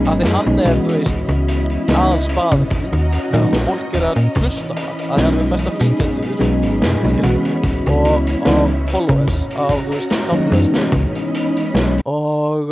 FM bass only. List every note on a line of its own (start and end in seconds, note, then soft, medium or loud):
0.05 0.25 G#1 loud
0.24 0.38 F#2 medium
0.46 0.58 B1 medium
0.65 0.79 B1 loud
1.06 1.24 C#2 soft
1.29 1.78 C#2 medium
1.88 2.39 C#2 medium
2.52 2.64 C#3 medium
2.93 3.18 D#2 medium
3.34 3.46 A#2 loud
3.53 3.67 A#1 medium
3.94 4.08 D#1 medium
4.16 4.28 A#2 medium
4.36 4.50 C#2 medium
5.18 5.68 B1 medium
5.81 5.93 B2 medium
6.41 6.64 B1 medium
6.63 6.84 G#1 loud
6.82 6.96 F#2 medium
7.04 7.16 B1 medium
7.23 7.37 B1 loud
7.63 7.81 C#2 soft
7.87 8.36 C#2 medium
8.46 8.97 C#2 medium
9.09 9.29 C#3 medium
9.28 9.42 D#2 medium
10.52 10.66 F#2 medium
10.92 11.07 C#2 loud
11.74 12.02 B1 medium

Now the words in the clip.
Af því hann er, þú veist aðal spaðinn og fólk er að hlusta á hann. Að því hann er með mesta fylgjendur mm skilur við og, og followers á þú veist samfélagsmiðlunum. Og